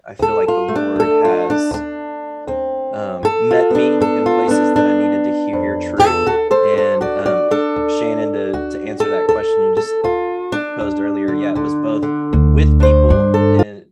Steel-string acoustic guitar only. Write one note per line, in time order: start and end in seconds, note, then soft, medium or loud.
0.19 0.91 D2 medium
0.19 0.48 A4 medium
0.48 0.73 F4 medium
0.68 3.21 A3 soft
0.75 1.49 D4 medium
0.96 1.67 D2 medium
0.96 1.24 A4 medium
1.25 1.49 F4 medium
1.50 1.73 D4 medium
1.71 2.42 D2 medium
1.71 2.48 D4 medium
2.47 3.18 D2 medium
2.47 3.21 C4 soft
3.23 3.94 G2 medium
3.23 4.00 A4 medium
3.51 3.74 F4 medium
3.71 4.47 B3 soft
3.75 4.25 D4 medium
4.00 4.70 G2 medium
4.00 5.02 A4 medium
4.26 4.50 F4 medium
4.48 6.24 B3 soft
4.48 4.75 D4 medium
4.76 5.46 G2 medium
4.76 6.00 D4 medium
5.53 5.98 F2 medium
5.98 6.27 E2 medium
5.98 6.26 F4 medium
5.98 6.26 A4 medium
6.26 6.97 D2 medium
6.26 6.34 F#4 medium
6.26 6.50 A4 medium
6.51 6.76 A4 medium
6.51 6.76 C5 medium
6.73 7.50 D4 soft
6.77 7.00 A4 medium
6.77 7.02 C5 medium
7.01 7.72 D2 medium
7.01 7.24 F#4 medium
7.01 7.24 D5 medium
7.26 7.51 F#4 medium
7.26 8.28 D5 medium
7.51 10.52 D4 soft
7.51 8.53 A4 medium
7.76 8.47 D2 medium
8.53 9.24 D2 medium
8.53 9.00 F#4 soft
9.00 9.27 A4 medium
9.29 10.00 D2 medium
9.29 9.76 A4 medium
9.77 10.04 A4 medium
10.04 10.75 D2 medium
10.04 10.52 F4 medium
10.52 12.33 D4 medium
10.81 11.51 D2 medium
11.28 11.55 D3 soft
11.55 12.26 D2 medium
11.55 12.01 D3 soft
12.03 13.63 D3 soft
12.33 13.03 D2 medium
12.80 13.10 D4 soft
12.80 13.63 C5 medium
13.09 13.63 D2 medium
13.09 13.63 D4 soft
13.34 13.58 A4 medium
13.59 13.63 F4 medium